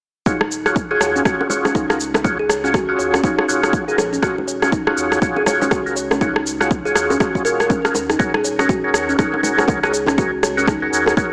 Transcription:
0.26 D#1 D#4 F4 F#4 G#4 C#5, kick, shaker
0.41 cross-stick, low bongo
0.51 shaker
0.66 F4 F#4 G#4 C#5, cross-stick, shaker
0.76 kick, shaker
0.91 F4 F#4 G#4 C#5
1.01 D#2 C#5, cross-stick, shaker
1.16 C#4, shaker
1.25 D#1 F4 F#4 G#4 C#5, kick, cross-stick, shaker
1.41 high bongo
1.50 F4 F#4 G#4 C#5, low bongo, shaker
1.65 C#4, cross-stick, low bongo, shaker
1.75 C#2 D#4, kick, high bongo, shaker
1.89 F4 F#4 G#4 A#4, cross-stick, shaker
2.00 shaker
2.14 cross-stick, high bongo, low bongo, shaker
2.24 F4 F#4 G#4 C#5, kick, shaker
2.39 G#4
2.49 C#5, cross-stick, shaker
2.64 C#4 F4 F#4 G#4 C#5, shaker
2.74 F#4, kick, cross-stick, shaker
2.89 F4 F#4 G#4 C#5
2.99 D#2 C#5, shaker
3.14 C#4, cross-stick, high bongo, shaker
3.24 D#4 F4 F#4 G#4 C#5, kick, shaker
3.39 cross-stick
3.48 D#1 F4 F#4 G#4 C#5, shaker
3.63 cross-stick, shaker
3.73 kick, shaker
3.88 F4 F#4 G#4 A#4, shaker
3.98 A#1 C#5, cross-stick, high bongo, low bongo, shaker
4.13 C#4, shaker
4.22 D#1 F4 F#4 G#4 C#5, kick, cross-stick, shaker
4.38 low bongo
4.48 C#5, shaker
4.62 C#4 F4 F#4 G#4 C#5, cross-stick, shaker
4.72 D#4, kick, shaker
4.87 F4 F#4 G#4 C#5, cross-stick
4.97 D#2, shaker
5.12 cross-stick, shaker
5.22 D#1 F4 F#4 G#4 C#5, kick, shaker
5.36 G#4, high bongo
5.46 F4 F#4 G#4 C#5, cross-stick, low bongo, shaker
5.62 C#4, low bongo, shaker
5.71 C#2 F#4, kick, cross-stick, high bongo, shaker
5.86 F4 F#4 G#4 A#4, shaker
5.96 C#5, shaker
6.11 C#4, cross-stick, high bongo, low bongo, shaker
6.21 D#4 F4 F#4 G#4 C#5, kick, shaker
6.36 cross-stick
6.47 shaker
6.60 F4 F#4 G#4 C#5, cross-stick, shaker
6.71 kick, shaker
6.85 F4 F#4 G#4 C#5, shaker
6.95 D#2 C#5, cross-stick, shaker
7.10 C#4, high bongo, shaker
7.20 F4 F#4 G#4 C#5, kick, cross-stick, shaker
7.35 kick, shaker
7.45 D#1 F4 F#4 G#4 A#4 C#5, shaker
7.60 A#4, cross-stick, shaker
7.70 C#4, kick, low bongo, shaker
7.85 F4 F#4 G#4 A#4, cross-stick, shaker
7.95 D#2, high bongo, low bongo, shaker
8.10 D#4, cross-stick, shaker
8.19 D#1 F#4 G#4 A#4 C#5, kick, shaker
8.34 G#4, cross-stick, low bongo
8.44 C#5, shaker
8.59 C#4 F#4 G#4 A#4 C#5, cross-stick, shaker
8.69 F#4, kick, shaker
8.84 F#4 G#4 A#4 C#5
8.94 D#2 C#5, cross-stick, shaker
9.09 C#4, shaker
9.19 D#1 D#4 F#4 G#4 A#4 C#5, kick, cross-stick, shaker
9.34 high bongo
9.43 F#4 G#4 A#4 C#5, low bongo, shaker
9.58 cross-stick, low bongo, shaker
9.68 C#2, kick, high bongo, shaker
9.83 F#4 G#4 A#4 C#5, cross-stick, shaker
9.94 C#5, shaker
10.06 C#4, cross-stick, high bongo, low bongo, shaker
10.18 F#4 G#4 A#4 C#5, kick, shaker
10.43 C#5, cross-stick, shaker
10.57 C#4 F#4 G#4 A#4 C#5, shaker
10.68 D#4, kick, cross-stick, shaker
10.82 F#4 G#4 A#4 C#5
10.93 D#2, shaker
11.06 cross-stick, high bongo, shaker
11.17 F#4 G#4 A#4 C#5, kick, shaker

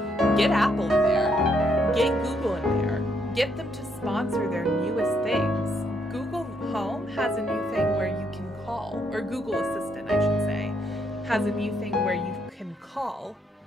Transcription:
Already playing: E2 G#3 B3 G#4 E5
0.19 C#2 G#3 A#3 E4 C#5
0.90 F#4 D#5
1.04 E5
1.15 G5
1.25 G#5
1.32 A#5
1.38 D#2 G3 C#4 G#5
1.46 G5
1.53 D#5
1.60 E5
1.69 D#5
1.77 C#5
1.88 B4
1.99 C#4 A#4
2.64 G#1 B3 G#4
4.02 G#3 B3
4.33 C#4 A#4
4.65 D#4 B4
4.99 F#4 D#5
5.32 G#1 E4 C#5
6.60 A#3 C#4
7.17 G#4 E5
7.48 E4 C#5
7.75 G1 G4 D#5
8.92 A#3 C#4
9.52 E4 C#5
10.09 G#1 G#4 D#5
11.32 G#3 B3
11.93 B4 G#5

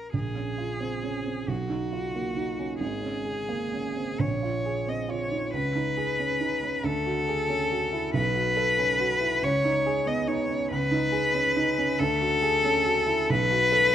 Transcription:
Already playing: A#4
0.13 A#1 G#4
0.35 C#4
0.58 F4
0.80 C4
1.03 C#4
1.26 C4
1.48 B1 F#4
1.70 D#4
1.93 F4
2.15 A#3
2.36 D#4
2.59 C#4
2.80 G#1 G#4
3.02 C#4
3.25 G#4
3.49 A#3
3.73 C#4
3.97 C4
4.19 A#1 C#5
4.43 F4
4.66 G#4
4.87 C4 D#5
5.09 F4 C#5
5.31 D#4
5.53 C#2 B4
5.76 D#4
5.97 G#4
6.19 C#4
6.40 D#4
6.63 C#4
6.84 D2 A4
7.06 F#4
7.28 G#4
7.49 C#4
7.72 F#4
7.93 E4
8.13 B1 B4
8.35 F#4
8.57 A4
8.78 C#4
9.00 F#4
9.21 E4
9.42 C#2 C#5
9.65 D#4
9.86 G#4
10.06 B3 D#5
10.28 D#4 C#5
10.49 C#4
10.71 C#2 B4
10.91 D#4
11.12 G#4
11.34 C#4
11.57 D#4
11.78 C#4
11.99 D2 A4
12.21 F#4
12.42 G#4
12.64 C#4
12.85 F#4
13.06 E4
13.29 B1 B4
13.51 F#4
13.72 A4

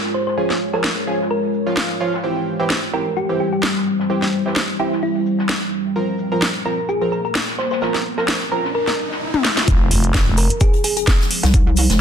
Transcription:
Already playing: G#3 F4 C#5
0.04 snare
0.14 C5, shaker
0.27 C5, snare
0.38 F3 C#4 G#4, shaker
0.50 snare
0.73 F3 C#4 G#4 A#4, snare
0.84 snare
1.07 F3 C#4 G#4
1.21 snare
1.31 A#4, open hi-hat
1.54 shaker
1.67 F3 C#4 F4, snare
1.77 F3 C#4 F4, snare
1.90 snare
2.00 F3 C#4 F4
2.13 snare, shaker
2.23 E3 G3 C4 E4 G4 C5, shaker
2.46 shaker
2.60 E3 C4 G4
2.70 snare
2.93 E3 C4 G4 A#4
3.17 G4, shaker
3.29 E3 C4 G4, closed hi-hat
3.40 G4, shaker
3.53 G4, closed hi-hat
3.63 snare
3.76 snare
3.86 shaker
3.99 snare
4.10 E3 C4 G4, shaker
4.22 snare
4.46 E3 C4 G4, snare
4.56 snare
4.79 E3 C4 E4 G4, shaker
4.92 snare
5.02 E4, open hi-hat
5.26 shaker
5.39 snare
5.49 snare
5.61 closed hi-hat
5.73 shaker
5.96 F3 A#3 C4 F4 A#4, riser, shaker
6.19 shaker
6.32 F3 C4 A#4
6.42 snare
6.66 F3 C4 A#4, shaker
6.89 G#4, shaker
7.01 F3 C4 A#4, closed hi-hat
7.12 A#4, shaker
7.25 A#4, closed hi-hat
7.35 snare
7.48 snare
7.58 C5, snare, shaker
7.70 C5, snare, shaker
7.81 F3 C4 G4 A#4, snare, shaker
7.94 snare
8.06 shaker
8.17 F3 C4 A#4, snare
8.28 snare
8.51 F3 C4 A#4, shaker
8.64 snare
8.75 A#4, open hi-hat
8.87 snare
8.98 shaker
9.11 snare
9.34 high tom
9.45 snare
9.57 snare
9.68 F1 F3 G#3 C5, kick, closed hi-hat, impact, shaker
9.91 F1, open hi-hat, shaker
10.04 closed hi-hat
10.14 kick, snare, closed hi-hat, shaker
10.27 F1
10.37 A#4, open hi-hat, shaker
10.50 closed hi-hat
10.61 G#4, kick, closed hi-hat, shaker
10.73 closed hi-hat
10.84 G#4, open hi-hat, shaker
10.96 G#4, closed hi-hat
11.07 kick, snare, closed hi-hat, shaker
11.20 snare
11.31 open hi-hat, shaker
11.43 C2, snare, closed hi-hat
11.54 kick, closed hi-hat, shaker
11.76 open hi-hat, shaker
11.89 F1, snare, closed hi-hat

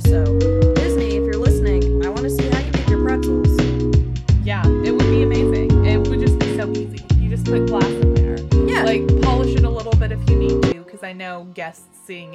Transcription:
0.05 F#1 C#4 A#4, kick, closed hi-hat
0.26 closed hi-hat
0.41 D#4 B4, closed hi-hat
0.62 muted upright bass stroke, kick, closed hi-hat
0.75 C#2 C#4 A#4, snare, closed hi-hat
0.98 snare
1.11 closed hi-hat
1.33 closed hi-hat
1.45 A#1 C#4 G#4, kick, closed hi-hat
1.67 closed hi-hat
1.82 closed hi-hat
2.02 muted upright bass stroke, closed hi-hat
2.16 C2, closed hi-hat
2.38 snare, closed hi-hat
2.52 snare, closed hi-hat
2.73 snare, closed hi-hat
2.86 C#2 B3 D#4 F4 G#4, kick, closed hi-hat
3.09 closed hi-hat
3.23 closed hi-hat
3.44 muted upright bass stroke, kick, closed hi-hat
3.58 B1, snare, closed hi-hat
3.80 closed hi-hat
3.93 kick, closed hi-hat
4.15 muted upright bass stroke, closed hi-hat
4.28 G#1, kick, closed hi-hat
4.63 B3 D#4 F4 G#4, kick, closed hi-hat
4.85 muted upright bass stroke, closed hi-hat
4.98 G1 B3 D4 F#4 A4, snare, closed hi-hat
5.34 snare, closed hi-hat
5.55 closed hi-hat
5.69 F#1 A#3 C#4 F4 G#4, kick, closed hi-hat
5.91 closed hi-hat
6.05 closed hi-hat
6.27 kick, closed hi-hat
6.40 G#1, snare, closed hi-hat
6.62 closed hi-hat
6.75 closed hi-hat
6.97 muted upright bass stroke, closed hi-hat
7.10 A#1, kick, closed hi-hat
7.45 A#3 C#4 F4 A#4, closed hi-hat
7.66 muted upright bass stroke, closed hi-hat
7.81 D2, snare, closed hi-hat
8.02 kick
8.16 kick, closed hi-hat
8.37 closed hi-hat
8.51 D#2 B3 C#4 G4 A#4, kick, closed hi-hat
8.72 closed hi-hat
8.87 closed hi-hat
9.09 muted upright bass stroke, kick, closed hi-hat
9.21 B1, snare, closed hi-hat
9.43 closed hi-hat
9.57 kick, closed hi-hat
9.79 muted upright bass stroke, closed hi-hat
9.92 A#1, kick, closed hi-hat
10.27 B3 C#4 G4 A#4, kick, closed hi-hat
10.49 closed hi-hat
10.63 A1 C#4 E4 G4 B4, snare, closed hi-hat

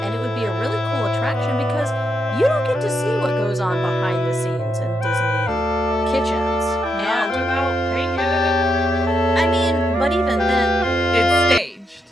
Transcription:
Already playing: A2 E4 A4 C5
0.87 C5 E5
1.33 B3
1.37 D5
1.81 C4 E5
2.30 C5
2.73 B2 D4 B4 D5
3.67 E4 B4 D5
4.14 E5
4.59 A2 C5 E5
5.02 B4 G5
5.47 D2 A4 D5 F5
5.92 E5
6.36 D5 F5
6.83 E4 G5
7.29 F2 F4 C5
8.18 E2 G4 C#5 A5
8.63 E5
9.06 A4 C#5
9.93 D2 D5 F5
10.38 G4 B4
10.82 F2 F4 C5 F5
11.30 D5

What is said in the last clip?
And it would be a really cool attraction because you don't get to see what goes on behind the scenes in Disney kitchens. Not and without paying. I mean, but even then, It's staged.